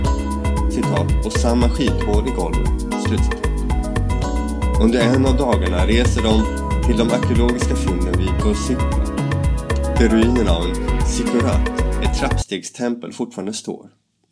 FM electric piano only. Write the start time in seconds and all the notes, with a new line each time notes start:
Already playing: G#3 C#4 D#4 E4 B4
0.04 G#3 C#4 D#4 E4 B4
0.82 G#3 C#4 D#4 E4 B4
1.87 G#3 B3 D#4 F#4 A#4
2.91 G#3 B3 D#4 F#4 G#4
3.71 F#5
3.84 D#5
4.10 B4
4.21 A3 C#4 D4 F#4 B4
5.00 A3 C#4 D4 F#4 C#5
6.30 G#3 C#4 D#4 E4 A#4
6.39 B4
7.08 G#3 C#4 D#4 E4 B4
8.39 G#3 C#4 D#4 E4 C#5
9.17 G#3 C#4 D#4 E4 G#4
9.84 G#5
9.97 F#5
10.10 E5
10.21 G#3 B3 D#4 F#4 A#4
11.26 G#3 B3 D#4 F#4 C#5
12.05 F#5
12.19 G#5